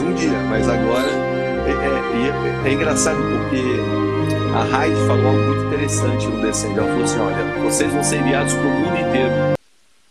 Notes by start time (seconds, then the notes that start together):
Already playing: C2 C3 G3 C4 F4
0.00 G3 G4 A#4 F5 G5
0.26 F4 D5 G5 C6
0.52 C2 C3 G4 C5 F5 G5
0.78 F4 G5 C6
1.04 C4 G4 F5 G5
1.31 F4 G5 C6
1.57 C2 G3 G4 A#4 F5 G5
1.83 F4 G5 C6
2.10 C4 F4 G4 F5 G5
2.36 F4 G5 C6
2.61 G#1 G#2 D#3 C4 D#4 G#4 D#5 D#6
2.88 C4 C5 C6
3.14 D#3 D4 D#4 D#5 D#6
3.41 C4 C5 C6
3.67 G#1 C4 D#4 G4 D#5 D#6
3.93 C4 C5 C6
4.18 D#3 D#4 G#4 D#5 D#6
4.46 C4 C5 C6
4.70 G#1 G#2 C4 D#4 D#5 D#6
4.97 C4 C5 C6
5.23 C4 D#4 D#5 D#6
5.47 C4 C5 C6
5.74 G#1 D#3 D#4 D#5 D#6
5.99 C4 C5 C6
6.25 C4 D#4 D#5 D#6
6.51 C4 C5 C6
6.76 G1 G2 A#3 D4 F4 A#4 F5 G5
7.02 D4 G5 A#5
7.29 D3 F4 D5 F5 G5
7.55 D4 C5 G5 A#5
7.80 G1 G3 A#3 F4 D5 F5 G5
8.06 D4 G5 A#5
8.31 D3 C4 F4 F5 G5
8.57 D4 G5 A#5
8.83 G1 G2 A#3 F4 C5 F5 G5
9.09 D4 G5 A#5
9.34 G3 D4 F4 F5 G5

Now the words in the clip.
um dia, mas agora É, é, é, é engraçado porque a Heidi falou algo muito interessante no Descende. Ela falou assim: olha, vocês vão ser enviados para o mundo inteiro,